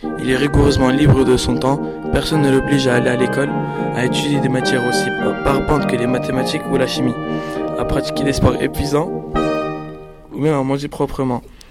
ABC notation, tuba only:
X:1
M:4/4
L:1/8
Q:1/4=104
K:Eb
V:1 name="Tuba" clef=bass
E,, E,, E,, E,, E,, E,, E,, E,, | C,, C,, C,, C,, D,, D,, D,, D,, | E,, E,, E,, E,, G,,, G,,, B,,, B,,, | E,, E,, E,, E,, E,, E,, E,, E,, |
E,, z6 z |]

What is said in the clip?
Il est rigoureusement libre de son temps. Personne ne l'oblige à aller à l'école, à étudier des matières aussi barbantes que les mathématiques ou la chimie, à pratiquer des sports épuisants ou même à manger proprement.